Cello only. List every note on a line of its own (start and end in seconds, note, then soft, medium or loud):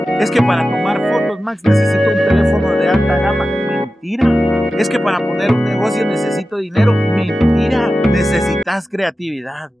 0.39 0.63 B2 loud
1.66 2.15 G#2 loud
2.30 2.54 D#2 medium
2.94 3.42 C#2 loud
4.22 4.60 D#2 loud
5.49 5.73 B2 loud
6.77 7.25 G#2 loud
7.41 7.65 D#2 medium
8.05 8.53 C#2 loud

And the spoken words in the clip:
Es que para tomar fotos, Max, necesito un teléfono de alta gama. Mentira. Es que para poner un negocio necesito dinero. Mentira. Necesitas creatividad.